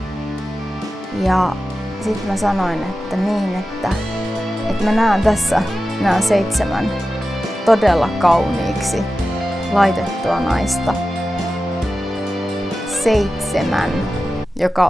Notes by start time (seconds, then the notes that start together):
Already playing: D2 D3 A3 D4 G4
0.17 D3
0.36 D3 A3 D4 G4, ride
0.59 G4
0.80 D3 A3 D4 G4, snare, ride
1.03 A3 D4 G4, ride
1.26 C2 C3 E3 G3 D4 G4, kick, ride
1.51 E3
1.70 E3 G3 D4 G4, ride
1.92 G2 E4
2.14 E3 G3 D4 G4, snare, ride
2.38 D4
2.59 C3 E3 G3 D4 G4
2.83 E3
3.01 E3 G3 D4 G4
3.24 G3 D4 E4 G4
3.46 E3 G3 D4 G4
3.61 A3 B3
3.67 C4 D4 G4
3.72 G3 E4 F4
3.78 G4 A4
3.85 B4 C5
3.90 A2 E3 A3 C#4 E4 A4 C#5 D5 E5, kick, crash, tambourine
4.12 A3 C#4 E4
4.24 tambourine
4.35 E3 A3 C#4 E4, closed hi-hat
4.57 A3 C#4 E4, tambourine
4.79 A2 E3 A3 C#4 E4 C#5, snare, closed hi-hat, tambourine
4.90 tambourine
5.12 tambourine
5.23 E2 A2 E3 A3 C#4 E4 C#5, kick, closed hi-hat, tambourine
5.44 A3 C#4 E4
5.48 B4
5.56 tambourine
5.66 A2 E3 A3 C#4 E4 A4, closed hi-hat
5.88 A3 C#4 E4, tambourine
6.10 A2 E3 A3 C#4 E4, snare, closed hi-hat, tambourine
6.23 tambourine
6.33 A3 C#4 E4
6.45 tambourine
6.54 C2 C3 E3 G3 C4 E4 G4 C5, kick, closed hi-hat, tambourine
6.77 G3 C4 E4
6.88 tambourine
6.98 E3 G3 C4 E4, closed hi-hat
7.22 G3 C4 E4 D5, tambourine
7.43 C3 E3 G3 C4 E4, snare, closed hi-hat, tambourine
7.55 tambourine
7.77 tambourine
7.87 G2 C3 E3 G3 C4 E4 E5, kick, closed hi-hat, tambourine
8.09 G3 C4 E4
8.21 tambourine
8.31 C2 E3 G3 C4 E4 G5, closed hi-hat
8.53 G3 C4 E4, tambourine
8.75 C3 E3 G3 C4 E4, snare, closed hi-hat
8.86 tambourine
8.96 C4 E4
9.00 G3
9.08 tambourine
9.18 F2 C3 F3 A3 C4 F4 A4 C5, kick, crash, tambourine
9.41 F3 A3 C4 F4 F5
9.52 F5, tambourine
9.63 F3 A3 C4 F4, closed hi-hat
9.84 F3 A3 C4 F4, tambourine
10.05 F2 C3 F3 A3 G5, snare, closed hi-hat, tambourine
10.09 C4 F4
10.18 tambourine
10.26 C4 F4 G5
10.31 F3 A3
10.40 tambourine
10.49 C2 F2 C3 F3 A3 C4 F5, kick, closed hi-hat, tambourine
10.53 F4
10.72 F3 A3 C4 F4 F5
10.83 tambourine
10.94 F2 F3 A3 C4, closed hi-hat
10.99 F4
11.16 F3 A3 C4 F4, tambourine
11.38 F2 C3 F3 A3 C4 F4, snare, closed hi-hat, tambourine
11.48 tambourine
11.72 tambourine
11.82 G2 D3 G3 B3 D4 G4 A4 B4 D5, kick, closed hi-hat, tambourine
12.05 G3 B3 D4 G4
12.15 tambourine
12.26 G3 B3 D4 G4 A4, closed hi-hat
12.48 G3 B3 D4 G4, tambourine
12.70 G2 D3 G3 B3 D4 G4 A4 B4, snare, closed hi-hat, tambourine
12.82 tambourine
12.94 D5
13.04 tambourine
13.13 D2 G2 D3 G3 B3 D4 G4 A4, kick, closed hi-hat, tambourine
13.26 tambourine
13.37 G3 B3 D4 G4
13.48 tambourine
13.58 G2 G3 B3 D4 A4, snare
13.62 G4
13.67 C5
13.79 A1 D4 G4 A4, tambourine
13.83 G3 B3
13.88 high tom, tambourine
14.01 B1 G2 D3 G3 B3 D4 A4, mid tom
14.06 G4
14.13 mid tom, tambourine
14.24 D2, tambourine
14.36 tambourine